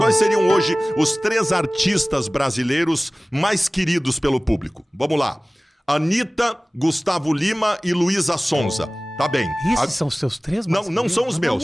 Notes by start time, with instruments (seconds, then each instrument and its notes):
Already playing: koto A2 E3 A3 B3, shakuhachi A4
0.50 koto E4
8.54 koto A2
8.59 shakuhachi A5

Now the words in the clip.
Quais seriam hoje os três artistas brasileiros mais queridos pelo público? Vamos lá. Anitta, Gustavo Lima e Luísa Sonza. Tá bem. Esses A- são os seus três não, não são os meus.